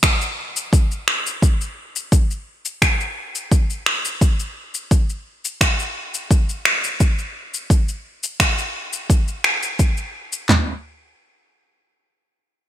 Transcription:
0.03 finger snap, kick, shaker
0.21 shaker
0.56 shaker
0.73 kick, shaker
0.92 shaker
1.08 finger snap
1.26 shaker
1.42 kick, shaker
1.61 shaker
1.96 shaker
2.12 kick, shaker
2.31 shaker
2.65 shaker
2.82 finger snap, kick, shaker
3.01 shaker
3.35 shaker
3.52 kick, shaker
3.70 shaker
3.86 finger snap
4.05 shaker
4.21 kick, shaker
4.40 shaker
4.74 shaker
4.91 kick, shaker
5.10 shaker
5.45 shaker
5.61 finger snap, kick, shaker
5.79 shaker
6.14 shaker
6.31 kick, shaker
6.49 shaker
6.65 finger snap
6.84 shaker
7.00 kick, shaker
7.19 shaker
7.54 shaker
7.70 kick, shaker
7.89 shaker
8.23 shaker
8.40 finger snap, kick, shaker
8.58 shaker
8.93 shaker
9.10 kick, shaker
9.28 shaker
9.44 finger snap
9.63 shaker
9.79 kick, shaker
9.97 shaker
10.32 shaker
10.49 snare, clap, floor tom

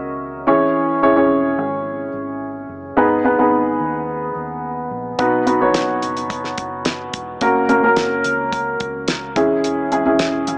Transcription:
Already playing: C#2 C#4 F#4 A#4 C#5 D#5 E5
0.47 E1 E3 C#4 E4 G#4 C#5
1.02 C#4 E4 G#4 C#5
1.16 E1 C#4 E4 G#4 C#5
1.58 G#1
2.14 G#1
2.69 F#1
2.97 G#1 G#2 B3 D#4 G#4 B4
3.24 B3 D#4 G#4 B4
3.38 G#1 B3 D#4 G#4 B4
3.80 D#2
4.36 D#2
4.91 A#1
5.19 B1 B2 B3 D#4 F#4 B4, kick, closed hi-hat
5.47 B3 D#4 F#4 B4, closed hi-hat
5.61 B1 B3 D#4 F#4 C#5
5.74 snare, closed hi-hat
6.02 F#1, closed hi-hat
6.17 closed hi-hat
6.30 kick, closed hi-hat
6.44 snare
6.58 F#1, kick, closed hi-hat
6.85 snare, closed hi-hat
7.13 E1, kick, closed hi-hat
7.41 F#1 A#3 C#4 F#4 A#4, kick, closed hi-hat
7.69 A#3 C#4 F#4 A#4, closed hi-hat
7.83 F#1 A#3 C#4 F#4 A#4
7.97 snare, closed hi-hat
8.24 C#2, closed hi-hat
8.53 kick, closed hi-hat
8.80 C#2, kick, closed hi-hat
9.08 snare, closed hi-hat
9.36 E1 E3 G#3 C#4 E4 G#4, kick, closed hi-hat
9.64 closed hi-hat
9.92 G#3 C#4 E4 G#4, closed hi-hat
10.05 E1 G#3 C#4 E4 G#4
10.19 snare, closed hi-hat
10.47 G#1, closed hi-hat

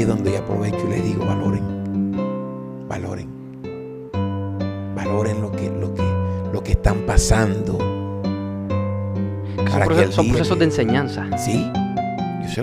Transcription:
Already playing: B2 D4 E5
0.04 G3
0.26 A2 D5
0.50 F3
0.73 F4 C5
0.97 F3 A4
1.21 G2 B4
1.44 G3
1.69 D4
1.94 G3
2.13 C3 G3 E4
2.18 C5
3.64 A4
4.13 G2 B4
4.59 G3 D4 D5
5.05 G2 C5
5.53 A3 C4
5.99 F#2 B4
6.45 A3
6.88 F#3 A4
7.34 A3 A4
7.80 G2 B4
8.24 G3 D4 D5
8.70 G2 C5
9.15 G3 D#4
9.58 G2 B4
10.02 G3
10.44 D3 A4
10.88 G3 F#5
11.32 B2 F5
11.54 E5
11.75 G3 G5
11.97 F5
12.18 F3 G5

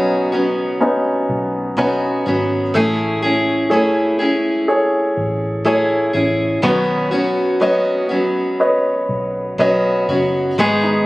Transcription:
Already playing: B1 B2 F#3 B3 C#4 D#4 F#4
0.32 F#3 B3 C#4 F#4
0.80 B3 C#4 D#4
1.29 B1
1.77 B1 F#3 B3 C#4 D#4 F#4
2.26 G#1 F#3 B3 C#4 F#4
2.74 A1 A3 C#4 E4 G#4
3.22 C#4 E4 G#4
3.70 A3 C#4 E4 G#4 A4 C#5
4.19 C#4 E4 G#4
4.68 G#4 A4 C#5
5.17 A1
5.65 A3 C#4 E4 G#4 A4 C#5
6.13 A1 C#4 E4 G#4
6.62 B1 B2 D#3 F#3 B3 C#4 F#4
7.11 F#3 B3 C#4 F#4
7.60 F#3 B3 C#4 F#4 B4 C#5 D#5
8.09 F#3 B3 C#4 F#4
8.60 B4 C#5 D#5
9.09 B1
9.58 B1 F#3 B3 C#4 F#4 B4 C#5 D#5
10.08 F#1 F#3 B3 C#4 F#4
10.58 G#1 G#2 D#3 G#3 B3 D#4 G#4
10.83 D#4

